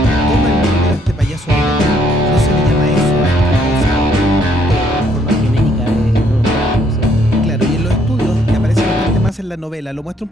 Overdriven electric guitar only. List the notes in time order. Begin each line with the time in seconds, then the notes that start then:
0.05 D2
0.62 F2
0.92 muted overdriven electric guitar stroke
1.50 D3
1.79 D2
3.24 F2
3.52 C3
3.82 D2
4.12 G2
4.40 F2
4.70 D2 A2 D3
5.00 D2 A2
5.28 D2 A2
5.57 D2 A2
5.86 D2 A2
6.15 D2 A2
6.44 D2 A2 D3
6.74 D2 A2
7.03 D2 A2
7.32 D2 A2
7.61 D2 A2
7.91 D2 A2
8.19 D2 A2
8.48 D2 A2
8.77 D2 A2 D3
9.07 D2 A2